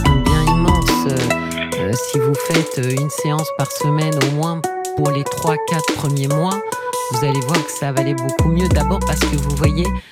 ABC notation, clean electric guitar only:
X:1
M:4/4
L:1/8
Q:1/4=144
K:Edor
V:1 name="Clean electric guitar"
b b a b3 e2 | B B A B3 c B | c c B c3 F2 | c B A B3 c A |
B B A B3 E2 | B B A B3 c B |]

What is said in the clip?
un, bien immense euh, euh, si vous faites euh, une séance par semaine au moins pour les 3-4 premiers mois. Vous allez voir que ça va aller beaucoup mieux. D'abord parce que vous voyez,